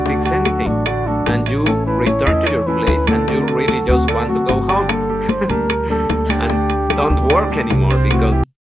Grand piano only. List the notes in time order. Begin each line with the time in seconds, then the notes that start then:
0.06 D3 D4 D5
0.46 F#3 F#4 A4
0.86 D3 D4 D5
1.06 F#3 F#4 A4
1.48 C#5
1.87 E3 E4 A4
2.27 E3 E4 A4
2.68 E3 E4 A4
3.08 D3 D4 D5
3.28 D3 D4 D5
3.68 F#3 F#4 A4
4.09 D3 D4 D5
4.29 F#3 F#4 A4
4.69 D3 D4 D5
5.09 G3 G4 A4
5.50 G3 G4 A5
5.90 G3 G4 A4
6.30 D3 D4 D5
6.50 D3 D4 D5
6.90 G3 G4 A4
7.30 D3 D4 D5
7.51 G3 G4 A4
7.91 C3 C4 C5
8.31 E3 E4 G4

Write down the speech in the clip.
fix anything. And you return to your place and you really just want to go home and don't work anymore because